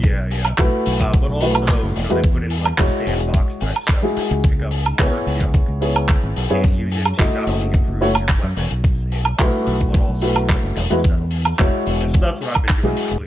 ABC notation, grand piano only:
X:1
M:4/4
L:1/16
Q:1/4=109
K:E
V:1 name="Grand piano"
z4 [A,EFB]6 [A,EFB]4 z [G,EFB] | z4 [G,EFc]6 z3 [G,EFG]3 | z4 [B,EGc]6 [B,EGc]4- [B,EGc] [B,EGc] | z4 [A,EFd]6 [A,EFc] z4 z |
z4 [A,EFB]6 [A,EFB]4 z [G,EFB] | z4 [G,EFc]6 z3 [G,EFG]3 |]